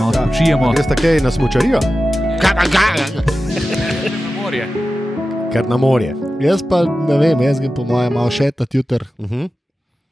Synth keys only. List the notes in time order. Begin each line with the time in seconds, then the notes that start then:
Already playing: C#4 F#4
0.09 D3 F#3
0.13 A3 D4
0.17 F#4
1.77 C#3 E3
1.82 A3 C#4
1.86 E4
3.26 C#3 E3 A3 C#4
3.30 F#4
3.45 C#3 F#3
3.49 A3 C#4
3.53 F#4
6.80 D3 F#3
6.85 A3 D4
6.89 F#4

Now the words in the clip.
malo spočijemo. Greš takoj na smočarijo? Jaz grem na morje. Ker na morje. Jaz pa ne vem, jaz grem po mojem malo šetati jutr Uh -huh.